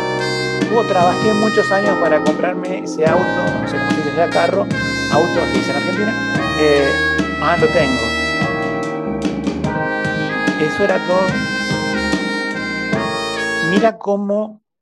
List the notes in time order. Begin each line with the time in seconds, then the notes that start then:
Already playing: C2 C3 A#3 C4 D#4 F#4 A#4 D5
0.19 C5, closed hi-hat
0.61 D#5, snare, closed hi-hat
1.00 C2 C3 C4 D#4 F#4, kick, closed hi-hat
1.05 A#4
1.22 kick, closed hi-hat
1.42 F1 F3 A4, closed hi-hat
1.83 A1 F3 C4 D#4 G4, closed hi-hat
1.87 A4
2.05 closed hi-hat
2.26 snare, closed hi-hat
2.65 closed hi-hat
3.06 A#1 A#2 F3 G#3 A#3 C#4 D#4 G4, kick, closed hi-hat
3.11 B4
3.17 C5
3.47 kick, closed hi-hat
3.64 A#4
3.71 G#4
3.90 snare, closed hi-hat
4.31 C2 A#4, closed hi-hat
4.53 C2, closed hi-hat
4.71 C#2 C5, kick, closed hi-hat
5.11 A#2 F3 G#3 C#4 D#4, kick, closed hi-hat
5.16 C5
5.34 D#2 A#4, closed hi-hat
5.54 snare, closed hi-hat
5.93 A#1 C5, closed hi-hat
6.34 D#2 D#3 A#3 E4 G4 G5, kick, closed hi-hat
6.39 C#5 D#5
6.76 C#5, closed hi-hat
6.99 closed hi-hat
7.18 E5, snare, closed hi-hat
7.58 D#2 D#3 A#3 E4 G4, kick, closed hi-hat
7.62 D5
7.69 D#4
7.79 kick
7.99 closed hi-hat
8.40 A#1 D#3 A#3 E4 G4, kick, closed hi-hat
8.44 C#5
8.62 snare, closed hi-hat
8.83 closed hi-hat
9.06 C#2
9.22 C#2, snare, closed hi-hat
9.44 D#2, snare, closed hi-hat
9.63 G#1 G#3 C4 D#4 G4 A#4 G5, kick, closed hi-hat
9.68 B4
9.75 C5
10.05 kick, closed hi-hat
10.30 G#4
10.47 snare, closed hi-hat
10.89 A#1 A#4, closed hi-hat
11.11 A#1, closed hi-hat
11.28 C2 C5, kick, closed hi-hat
11.69 G#3 D#4 G4 A#4, kick, closed hi-hat
11.74 C5
11.92 D2 A#4, closed hi-hat
12.12 snare, closed hi-hat
12.51 A#1 C5, closed hi-hat
12.92 A1 A3 E4 G4 A#4, kick, closed hi-hat
12.96 C#5 D#5
13.34 C#5, closed hi-hat
13.76 E5, snare, closed hi-hat